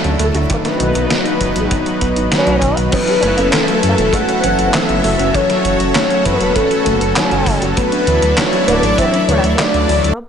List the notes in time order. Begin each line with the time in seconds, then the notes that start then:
Already playing: F#3 D4 E4 A4
0.04 D2 F#3, closed hi-hat
0.19 D2 A3, closed hi-hat
0.34 D2 D4, closed hi-hat
0.50 D#3 F#3 B3 D#4 B4, kick, closed hi-hat
0.65 F#3, snare, closed hi-hat
0.80 B1 D#3, closed hi-hat
0.95 B1 F#3, closed hi-hat
1.10 B3, snare, closed hi-hat
1.25 D#4, closed hi-hat
1.41 F#1 D#3, kick, closed hi-hat
1.56 A1 F#3, closed hi-hat
1.71 D#3, kick, closed hi-hat
1.86 F#3, closed hi-hat
2.01 B1 B3, kick, closed hi-hat
2.16 A1 D#4, closed hi-hat
2.32 D#3, snare, closed hi-hat
2.47 B1 F#3, closed hi-hat
2.62 B1 D#3, kick, closed hi-hat
2.77 B1 F#3, closed hi-hat
2.92 E3 F#3 C#4 E4 A4 B4, kick, closed hi-hat, crash
3.07 F#3, closed hi-hat
3.22 F#1 A3, closed hi-hat
3.38 F#1 C#4, closed hi-hat
3.53 E3 A4, snare, clap, closed hi-hat
3.68 F#3, closed hi-hat
3.83 F#2 E3, closed hi-hat
3.98 E1 F#3, closed hi-hat
4.13 A3 F#5, kick, closed hi-hat
4.28 C#4, closed hi-hat
4.43 F#1 E3, closed hi-hat
4.59 F#1 F#3, closed hi-hat
4.74 E3 E5, snare, clap, closed hi-hat
4.89 F#1 F#3, closed hi-hat
5.04 F#1 A3, open hi-hat
5.19 F#1 C#4, closed hi-hat
5.34 E3 F#4 C#5, kick, closed hi-hat
5.49 F#3, snare, closed hi-hat
5.64 F#1 E3, closed hi-hat
5.79 F#1 F#3, closed hi-hat
5.95 A3, snare, clap, closed hi-hat
6.10 C#4, closed hi-hat
6.25 F#2 E3 B4, kick, closed hi-hat
6.40 E1 F#3, closed hi-hat
6.56 E3 A4, kick, closed hi-hat
6.71 F#3, closed hi-hat
6.86 F#1 A3, kick, closed hi-hat
7.01 F#1 C#4, closed hi-hat
7.16 E3, snare, clap, closed hi-hat
7.31 F#1 F#3, closed hi-hat
7.46 F#1 E3, kick, open hi-hat
7.62 F#1 F#3, closed hi-hat
7.77 A3 D4 E4 B4, kick, closed hi-hat
7.92 D4, closed hi-hat
8.07 D2 E3, closed hi-hat
8.22 D2 F#3, closed hi-hat
8.37 E3 C#5, snare, clap, closed hi-hat
8.53 F#3, closed hi-hat
8.67 D1 A3 D5, closed hi-hat
8.83 A1 D4, closed hi-hat
8.98 E3 E5, kick, closed hi-hat
9.13 F#3, closed hi-hat
9.28 D2 E3 C#5, closed hi-hat
9.43 D2 F#3, closed hi-hat
9.59 A3 D5, snare, clap, closed hi-hat
9.74 D2 D4, closed hi-hat
9.89 D2 E3, open hi-hat
10.04 D2 F#3, closed hi-hat